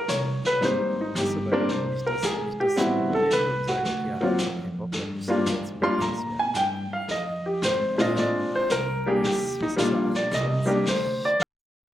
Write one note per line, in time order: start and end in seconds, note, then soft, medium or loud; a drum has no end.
0.08 0.42 C2 medium
0.08 0.44 C#5 medium
0.08 kick soft
0.08 snare medium
0.08 hi-hat pedal medium
0.44 0.62 B4 medium
0.44 muted upright bass stroke soft
0.44 snare soft
0.61 1.14 G#1 medium
0.61 0.94 G3 medium
0.61 0.95 A#3 soft
0.61 0.95 C4 soft
0.61 0.95 D#4 medium
0.61 brush sweep soft
0.61 kick soft
0.61 snare soft
0.65 0.99 C5 medium
1.01 1.17 D#4 medium
1.15 1.68 G1 medium
1.15 1.52 G4 medium
1.15 kick soft
1.15 snare medium
1.15 hi-hat pedal soft
1.52 1.68 G3 medium
1.52 1.68 A#3 medium
1.52 1.68 C4 medium
1.52 1.69 D4 loud
1.52 1.69 A#4 medium
1.69 2.22 C2 medium
1.69 2.06 C5 medium
1.69 brush sweep soft
1.69 kick soft
1.69 snare soft
2.07 2.23 A#4 medium
2.22 2.76 G#1 medium
2.22 2.60 G#4 medium
2.22 kick soft
2.22 snare medium
2.22 hi-hat pedal medium
2.60 2.77 G4 medium
2.76 3.29 A1 medium
2.76 3.10 G3 medium
2.76 3.10 B3 medium
2.76 3.10 C4 medium
2.76 3.11 E4 medium
2.76 3.14 F#4 medium
2.76 brush sweep medium
2.76 kick soft
2.76 snare soft
3.13 3.31 A4 medium
3.13 kick medium
3.31 3.83 C2 medium
3.31 3.68 B4 medium
3.31 kick soft
3.31 snare medium
3.31 hi-hat pedal soft
3.67 4.35 F#4 medium
3.67 snare soft
3.85 4.37 D2 medium
3.85 brush sweep soft
3.85 kick soft
3.85 snare soft
4.21 4.37 F#3 medium
4.21 4.37 A#3 medium
4.21 4.38 C4 medium
4.21 4.38 F4 medium
4.21 kick soft
4.38 4.91 F2 medium
4.38 kick soft
4.38 snare medium
4.38 hi-hat pedal medium
4.92 5.45 G2 medium
4.92 brush sweep soft
4.92 kick soft
4.92 snare soft
5.28 5.44 G3 medium
5.28 5.45 A#3 medium
5.28 5.45 D4 medium
5.28 5.45 F4 medium
5.46 5.99 G#2 medium
5.46 kick soft
5.46 snare medium
5.46 hi-hat pedal medium
5.82 5.98 G3 medium
5.82 5.99 A#3 medium
5.82 5.99 D4 medium
5.82 5.99 F4 medium
5.82 6.00 C6 medium
6.00 6.53 A#2 medium
6.00 6.37 A#5 medium
6.00 brush sweep soft
6.00 kick soft
6.00 snare soft
6.39 6.55 G#5 loud
6.54 6.88 G2 medium
6.54 6.91 G5 medium
6.54 kick soft
6.54 snare medium
6.54 hi-hat pedal medium
6.91 7.09 F5 medium
6.91 muted upright bass stroke soft
7.08 7.61 F2 medium
7.08 7.45 D#5 medium
7.08 brush sweep soft
7.08 kick soft
7.08 snare soft
7.46 7.62 G4 medium
7.62 8.14 G#1 loud
7.62 7.99 C5 medium
7.62 kick soft
7.62 snare medium
7.62 hi-hat pedal medium
7.98 8.66 G#3 medium
7.98 8.67 C4 medium
7.98 8.67 D4 medium
7.98 8.67 F4 medium
7.98 8.17 D#5 medium
7.98 snare soft
8.16 8.50 A#1 medium
8.16 8.53 D5 medium
8.16 brush sweep soft
8.16 kick soft
8.16 snare soft
8.53 8.71 C5 medium
8.53 muted upright bass stroke soft
8.70 9.22 C2 medium
8.70 9.06 A#4 medium
8.70 kick soft
8.70 snare medium
8.70 hi-hat pedal medium
9.06 9.22 G3 medium
9.06 9.22 A#3 medium
9.06 9.23 D4 medium
9.06 9.23 G4 medium
9.06 9.24 G#4 medium
9.23 9.76 D#2 medium
9.23 9.61 G4 medium
9.23 brush sweep medium
9.23 kick soft
9.23 snare soft
9.61 9.72 D#4 medium
9.61 kick medium
9.76 10.30 A#1 medium
9.76 10.10 G3 medium
9.76 10.10 A#3 medium
9.76 10.11 D4 medium
9.76 10.11 F4 medium
9.76 kick soft
9.76 snare medium
9.76 hi-hat pedal soft
10.15 10.32 D5 medium
10.15 snare soft
10.31 10.84 C2 medium
10.31 10.83 D#5 medium
10.31 brush sweep soft
10.31 kick soft
10.31 snare soft
10.66 10.83 G3 medium
10.66 10.83 A#3 medium
10.66 10.83 D4 medium
10.66 10.84 G4 medium
10.85 11.38 D2 medium
10.85 11.23 C5 medium
10.85 kick soft
10.85 snare medium
10.85 hi-hat pedal medium
11.25 11.41 D5 medium
11.40 11.43 D#2 medium
11.40 brush sweep soft
11.40 kick soft
11.40 snare soft